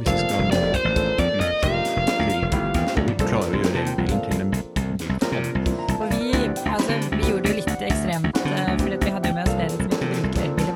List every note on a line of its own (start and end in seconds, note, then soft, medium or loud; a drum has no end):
0.06 0.24 F1 loud
0.06 0.45 F3 medium
0.06 0.45 A#3 medium
0.06 0.45 C4 medium
0.06 0.45 D4 medium
0.06 0.46 A4 medium
0.06 0.51 F5 medium
0.06 kick loud
0.06 closed hi-hat medium
0.29 snare soft
0.29 closed hi-hat medium
0.39 0.57 F1 medium
0.50 0.90 F3 medium
0.50 0.90 A#3 medium
0.50 0.90 C4 medium
0.50 0.90 D4 medium
0.50 0.90 G4 medium
0.50 0.74 D5 medium
0.50 snare loud
0.50 closed hi-hat medium
0.62 0.71 F1 medium
0.74 1.20 C5 medium
0.74 kick medium
0.74 closed hi-hat medium
0.85 1.11 A1 medium
0.95 1.61 F3 medium
0.95 1.61 A#3 medium
0.95 1.63 C4 medium
0.95 1.61 D4 medium
0.95 1.63 A4 medium
0.95 kick loud
0.95 closed hi-hat medium
1.18 1.27 F2 loud
1.18 1.40 D5 medium
1.18 kick medium
1.18 closed hi-hat medium
1.40 1.49 F2 medium
1.40 1.61 D#5 medium
1.40 closed hi-hat medium
1.53 muted slap bass stroke soft
1.62 1.80 F1 medium
1.62 2.02 F3 medium
1.62 2.02 A#3 medium
1.62 2.02 D4 medium
1.62 2.02 D#4 medium
1.62 2.03 G4 medium
1.62 2.94 F5 medium
1.62 kick loud
1.62 closed hi-hat medium
1.85 snare soft
1.85 closed hi-hat medium
1.96 2.05 F1 medium
2.07 2.46 F3 medium
2.07 2.46 A#3 medium
2.07 2.46 D4 medium
2.07 2.47 D#4 medium
2.07 2.47 F4 medium
2.07 snare loud
2.07 closed hi-hat medium
2.19 2.28 D2 medium
2.30 muted slap bass stroke soft
2.30 closed hi-hat medium
2.42 2.51 F1 medium
2.51 2.70 G1 loud
2.51 3.20 E3 medium
2.51 3.19 F3 medium
2.51 3.19 A3 medium
2.51 3.20 B3 medium
2.51 3.20 G4 medium
2.51 kick loud
2.51 closed hi-hat medium
2.74 2.83 E2 medium
2.74 2.96 G5 medium
2.74 kick medium
2.74 snare soft
2.74 closed hi-hat medium
2.87 snare medium
2.97 3.06 D2 medium
2.97 3.19 D5 medium
2.97 kick medium
3.08 muted slap bass stroke soft
3.08 floor tom loud
3.19 3.37 C2 medium
3.19 3.59 F3 medium
3.19 3.59 A#3 medium
3.19 3.59 C4 medium
3.19 3.59 D4 medium
3.19 3.59 A4 medium
3.19 kick loud
3.19 closed hi-hat medium
3.42 snare soft
3.42 closed hi-hat medium
3.53 3.62 C2 medium
3.53 3.65 C6 medium
3.64 4.04 F3 medium
3.64 4.04 A#3 medium
3.64 4.04 C4 medium
3.64 4.04 D4 medium
3.64 4.04 F4 medium
3.64 3.77 A#5 medium
3.64 muted slap bass stroke soft
3.64 snare medium
3.64 closed hi-hat medium
3.75 3.93 C3 medium
3.75 3.87 A5 medium
3.87 3.98 G5 medium
3.87 closed hi-hat medium
3.98 4.15 C2 medium
3.98 4.10 F#5 medium
4.09 4.87 F3 medium
4.09 4.87 A#3 medium
4.09 4.88 C4 soft
4.09 4.87 D4 soft
4.09 4.88 A4 medium
4.09 4.52 F5 medium
4.09 kick medium
4.09 closed hi-hat medium
4.31 4.40 C2 medium
4.31 closed hi-hat medium
4.41 muted slap bass stroke soft
4.52 4.62 C2 medium
4.52 closed hi-hat medium
4.76 4.94 C2 medium
4.76 kick loud
4.76 closed hi-hat medium
4.99 snare soft
4.99 closed hi-hat medium
5.09 5.18 C2 medium
5.21 5.60 F3 medium
5.21 5.60 A#3 medium
5.21 5.60 C4 medium
5.21 5.61 D4 medium
5.21 5.61 A#4 medium
5.21 snare loud
5.21 closed hi-hat medium
5.32 5.50 C3 medium
5.44 closed hi-hat medium
5.55 5.72 C2 medium
5.66 6.33 F3 medium
5.66 6.33 A#3 medium
5.66 6.31 C4 medium
5.66 6.31 D4 medium
5.66 6.33 E4 medium
5.66 kick loud
5.66 closed hi-hat medium
5.79 5.89 A#5 medium
5.89 5.97 C2 medium
5.89 6.00 A5 medium
5.89 kick medium
5.89 closed hi-hat medium
5.99 6.11 F5 medium
5.99 muted slap bass stroke soft
6.10 6.19 C2 medium
6.10 6.18 D5 medium
6.10 closed hi-hat medium
6.21 6.27 A#4 medium
6.29 6.72 E3 medium
6.29 6.72 B3 medium
6.29 6.72 C4 medium
6.29 6.72 D4 medium
6.29 6.72 G4 medium
6.29 6.35 C5 medium
6.33 6.51 D2 medium
6.33 6.46 B4 medium
6.33 kick loud
6.33 closed hi-hat medium
6.46 6.56 D5 medium
6.56 6.67 G5 medium
6.56 closed hi-hat medium
6.66 6.75 D2 medium
6.66 6.79 C6 loud
6.77 7.17 E3 medium
6.77 7.17 B3 medium
6.77 7.17 C4 medium
6.77 7.17 D4 medium
6.77 7.17 G4 medium
6.77 6.92 B5 medium
6.77 muted slap bass stroke soft
6.77 snare loud
6.77 closed hi-hat medium
6.89 7.06 D3 medium
7.02 closed hi-hat medium
7.12 7.29 D2 medium
7.22 8.00 E3 medium
7.22 8.00 B3 medium
7.22 8.00 C4 medium
7.22 8.00 D4 medium
7.22 8.01 G4 medium
7.22 kick loud
7.22 closed hi-hat medium
7.44 7.53 D2 medium
7.44 7.67 D5 medium
7.44 closed hi-hat medium
7.67 7.76 D2 medium
7.67 7.91 F#5 medium
7.67 closed hi-hat medium
7.78 muted slap bass stroke soft
7.89 8.07 D2 medium
7.89 8.11 E5 medium
7.89 kick loud
7.89 closed hi-hat medium
8.13 closed hi-hat medium
8.24 8.32 D2 medium
8.33 8.73 E3 medium
8.33 8.73 B3 medium
8.33 8.73 C4 medium
8.33 8.73 D4 medium
8.33 8.73 F#4 medium
8.33 muted slap bass stroke soft
8.33 snare loud
8.33 closed hi-hat medium
8.45 8.63 D3 medium
8.57 closed hi-hat medium
8.67 8.85 D2 medium
8.79 9.46 E3 medium
8.79 9.46 B3 medium
8.79 9.44 C4 medium
8.79 9.44 D4 medium
8.79 9.47 G4 medium
8.79 kick loud
8.79 closed hi-hat medium
9.01 9.10 D2 medium
9.01 9.24 E5 medium
9.01 kick medium
9.01 closed hi-hat medium
9.13 muted slap bass stroke soft
9.23 9.33 D2 medium
9.23 9.45 G5 medium
9.23 closed hi-hat medium
9.45 9.63 C2 medium
9.45 9.85 F3 medium
9.45 9.85 A#3 medium
9.45 9.85 C4 medium
9.45 9.85 D4 medium
9.45 9.85 A4 medium
9.45 9.69 F5 medium
9.45 kick loud
9.45 closed hi-hat medium
9.69 closed hi-hat medium
9.79 9.88 C2 medium
9.90 10.30 F3 medium
9.90 10.30 A#3 medium
9.90 10.30 C4 medium
9.90 10.30 D4 medium
9.90 10.30 A4 medium
9.90 muted slap bass stroke soft
9.90 snare loud
9.90 closed hi-hat medium
10.01 10.19 C3 medium
10.14 snare soft
10.14 closed hi-hat medium
10.24 10.41 C2 medium
10.36 10.75 F3 medium
10.36 10.75 A#3 medium
10.36 10.75 C4 medium
10.36 10.75 D4 medium
10.36 10.75 A4 medium
10.36 kick medium
10.36 snare soft
10.36 closed hi-hat medium
10.57 10.66 C2 medium
10.57 10.75 A5 medium
10.57 snare soft
10.57 closed hi-hat medium
10.69 muted slap bass stroke soft